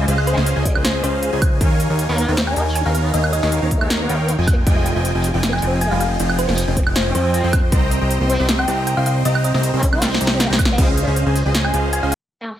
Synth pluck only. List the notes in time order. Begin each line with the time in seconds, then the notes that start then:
0.27 C5
0.84 C5
1.04 C5
2.47 G#5
2.76 G#5
2.86 F5
2.95 F5
3.14 D#5
3.33 D#5
3.43 D#5
5.53 G#5
5.81 G#5
5.91 F5
6.01 F5
6.39 C5
6.96 C5
7.15 C5
8.59 G5
8.87 G5
8.97 F5
9.06 F5
9.25 D#5
9.45 D#5
9.55 D#5
11.65 G#5
11.93 G#5
12.03 F5